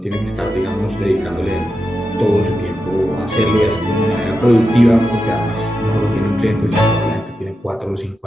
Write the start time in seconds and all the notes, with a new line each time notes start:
0.11 A1 A2 C#5 C#6
0.38 A3 E4 B4 B5
0.65 A1 A2 A4 A5
0.92 A3 E4 E5
1.18 E1 E2 B3 E4 F#4 F#5
1.45 B3 E4 G#4 G#5
1.71 F#1 F#2 A4 A5
2.00 A3 D4
2.26 F#1 F#2
2.53 A3 D4
2.78 F#1 F#2
3.05 A3 D4
3.31 E1 E2 G#3 E4 C#5 C#6
3.57 B4 B5
3.85 F#1 F#2 A3 C#4 A4 A5
4.13 D4 E4 E5
4.40 E1 E2 B3 E4 F#4 F#5
4.68 G#4 G#5
4.96 A1 A2 C#4 E4 G#4 G#5
5.05 A2
5.12 A2
5.29 A2
5.37 A2
5.46 A2
5.54 A2 E3 C#4 E4 A4 A5
5.63 A2
5.70 A2
5.79 A2
5.85 A2 D3
5.95 A2
6.03 A2
6.11 A2 C#3
6.19 A2
6.28 A2
6.36 A2
6.45 G#2 A2
6.53 A2
6.62 A2
6.75 A1 A2 C#4 E4 C#5 A5